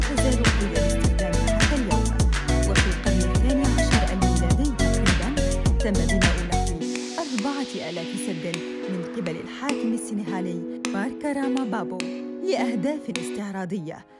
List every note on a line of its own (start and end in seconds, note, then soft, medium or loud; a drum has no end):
0.00 2.17 E3 medium
0.00 2.17 B3 medium
0.00 2.17 A4 medium
0.00 clap medium
0.00 closed hi-hat medium
0.00 shaker medium
0.17 0.60 A1 loud
0.17 0.64 A3 medium
0.17 0.64 B3 medium
0.17 0.64 E4 medium
0.17 0.64 A4 medium
0.17 0.64 C#5 loud
0.17 0.29 E5 medium
0.17 open hi-hat medium
0.17 shaker medium
0.32 closed hi-hat medium
0.32 shaker medium
0.46 kick loud
0.46 snare loud
0.46 clap loud
0.46 closed hi-hat medium
0.46 shaker medium
0.61 closed hi-hat medium
0.61 shaker medium
0.75 1.18 F#1 loud
0.75 1.22 A3 medium
0.75 1.22 B3 medium
0.75 1.22 E4 medium
0.75 1.22 A4 medium
0.75 1.22 B4 medium
0.75 0.98 D5 medium
0.75 open hi-hat medium
0.75 shaker soft
0.90 closed hi-hat medium
0.90 shaker medium
1.04 kick loud
1.04 closed hi-hat medium
1.04 shaker medium
1.19 1.30 D5 medium
1.19 closed hi-hat soft
1.19 shaker soft
1.33 1.76 F#1 loud
1.33 1.79 A3 medium
1.33 1.79 B3 medium
1.33 1.79 E4 medium
1.33 1.80 A4 medium
1.33 1.80 B4 medium
1.33 open hi-hat medium
1.33 shaker medium
1.47 1.59 E5 medium
1.47 closed hi-hat medium
1.47 shaker medium
1.62 kick loud
1.62 snare loud
1.62 clap loud
1.62 closed hi-hat medium
1.62 shaker medium
1.76 closed hi-hat medium
1.76 shaker medium
1.91 2.33 A1 loud
1.91 2.20 A3 medium
1.91 2.20 B3 medium
1.91 2.20 E4 medium
1.91 2.20 A4 medium
1.91 2.20 D5 medium
1.91 2.02 A5 medium
1.91 open hi-hat medium
1.91 shaker soft
2.06 closed hi-hat medium
2.06 shaker medium
2.19 4.48 D3 medium
2.19 4.48 B3 medium
2.19 6.77 F#4 medium
2.19 kick loud
2.19 closed hi-hat medium
2.19 shaker medium
2.34 clap medium
2.34 closed hi-hat medium
2.34 shaker medium
2.48 2.91 B1 loud
2.48 2.95 F#3 medium
2.48 2.95 B3 medium
2.48 2.95 D4 medium
2.48 2.95 F#4 medium
2.48 2.95 B4 medium
2.48 2.60 E5 medium
2.48 open hi-hat medium
2.48 shaker medium
2.63 closed hi-hat medium
2.63 shaker medium
2.77 kick loud
2.77 snare loud
2.77 clap loud
2.77 closed hi-hat medium
2.77 shaker medium
2.92 closed hi-hat medium
2.92 shaker medium
3.06 3.49 A1 medium
3.06 3.52 F#3 medium
3.06 3.52 B3 medium
3.06 3.53 D4 medium
3.06 3.53 F#4 medium
3.06 3.53 B4 medium
3.06 3.29 D5 medium
3.06 open hi-hat medium
3.06 shaker soft
3.21 closed hi-hat medium
3.21 shaker medium
3.35 kick loud
3.35 closed hi-hat medium
3.35 shaker medium
3.50 3.61 D5 medium
3.50 closed hi-hat soft
3.50 shaker soft
3.64 4.06 A1 loud
3.64 4.10 F#3 medium
3.64 4.10 B3 medium
3.64 4.10 D4 medium
3.64 4.10 F#4 medium
3.64 4.10 B4 medium
3.64 open hi-hat medium
3.64 shaker medium
3.78 3.89 E5 medium
3.78 closed hi-hat medium
3.78 shaker medium
3.93 4.04 F#5 medium
3.93 kick loud
3.93 snare loud
3.93 clap loud
3.93 closed hi-hat medium
3.93 shaker medium
4.07 closed hi-hat medium
4.07 shaker medium
4.21 4.64 B1 loud
4.21 4.50 F#3 medium
4.21 4.50 B3 medium
4.21 4.51 D4 medium
4.21 4.51 F#4 medium
4.21 4.51 B4 medium
4.21 4.33 F#5 medium
4.21 open hi-hat medium
4.21 shaker soft
4.36 closed hi-hat medium
4.36 shaker medium
4.50 6.79 C#3 medium
4.50 6.79 A#3 medium
4.50 kick loud
4.50 closed hi-hat medium
4.50 shaker medium
4.65 closed hi-hat medium
4.65 shaker medium
4.79 5.22 F#1 loud
4.79 5.25 F#3 medium
4.79 5.26 A#3 medium
4.79 5.26 C#4 medium
4.79 5.26 F#4 medium
4.79 5.26 A#4 loud
4.79 4.91 E5 medium
4.79 open hi-hat medium
4.79 shaker medium
4.94 closed hi-hat medium
4.94 shaker medium
5.08 kick loud
5.08 snare medium
5.08 clap loud
5.08 closed hi-hat medium
5.08 shaker medium
5.22 closed hi-hat medium
5.22 shaker medium
5.37 5.79 E1 medium
5.37 5.83 F#3 medium
5.37 5.83 A#3 medium
5.37 5.83 C#4 medium
5.37 5.83 F#4 medium
5.37 5.83 A#4 medium
5.37 5.59 C#5 medium
5.37 open hi-hat medium
5.37 shaker soft
5.51 closed hi-hat medium
5.51 shaker medium
5.66 kick loud
5.66 closed hi-hat medium
5.66 shaker medium
5.80 5.91 C#5 medium
5.80 closed hi-hat soft
5.80 shaker soft
5.94 6.37 E1 loud
5.94 6.41 F#3 medium
5.94 6.41 A#3 medium
5.94 6.41 C#4 medium
5.94 6.41 F#4 medium
5.94 6.41 A#4 medium
5.94 open hi-hat medium
5.94 shaker medium
6.09 6.20 E5 medium
6.09 closed hi-hat medium
6.09 shaker medium
6.23 kick loud
6.23 snare medium
6.23 clap loud
6.23 closed hi-hat medium
6.23 shaker medium
6.38 closed hi-hat medium
6.38 shaker medium
6.52 6.74 F#1 loud
6.52 6.81 F#3 medium
6.52 6.81 A#3 medium
6.52 6.81 C#4 medium
6.52 6.80 F#4 medium
6.52 6.81 A#4 medium
6.52 6.63 F#5 medium
6.52 open hi-hat medium
6.52 shaker soft
6.67 closed hi-hat medium
6.67 shaker medium
6.81 7.27 B3 medium
6.81 7.27 D4 medium
6.81 7.27 F#4 medium
6.81 7.28 B4 loud
6.81 downlifter medium
6.96 finger snap medium
7.38 7.85 B3 medium
7.38 7.85 D4 medium
7.38 7.85 F#4 medium
7.38 7.85 B4 loud
7.38 finger snap loud
7.96 8.43 B3 medium
7.96 8.43 D4 medium
7.96 8.43 F#4 medium
7.96 8.43 B4 loud
8.54 8.82 B3 medium
8.54 8.83 D4 medium
8.54 8.83 F#4 medium
8.54 8.82 B4 loud
8.54 finger snap loud
8.83 9.52 B3 medium
8.83 9.53 E4 medium
8.83 9.53 A4 medium
8.83 9.53 B4 medium
9.26 finger snap medium
9.69 10.16 B3 medium
9.69 10.16 E4 medium
9.69 10.16 A4 medium
9.69 10.16 B4 loud
9.69 finger snap loud
10.27 10.73 B3 medium
10.27 10.74 E4 medium
10.27 10.74 A4 medium
10.27 10.74 B4 loud
10.85 11.31 B3 medium
10.85 11.31 E4 medium
10.85 11.31 A4 medium
10.85 11.32 B4 medium
10.85 finger snap loud
11.43 11.89 B3 loud
11.43 11.89 D4 medium
11.43 11.89 F#4 medium
11.43 11.89 B4 loud
11.57 finger snap medium
12.00 12.47 B3 medium
12.00 12.47 D4 medium
12.00 12.47 F#4 medium
12.00 12.47 C#5 loud
12.00 finger snap loud
12.58 13.04 B3 medium
12.58 13.04 D4 medium
12.58 13.05 F#4 medium
12.58 13.05 C#5 loud
13.15 13.40 B3 loud
13.15 13.40 D4 medium
13.15 13.40 F#4 medium
13.15 13.40 B4 loud
13.15 finger snap loud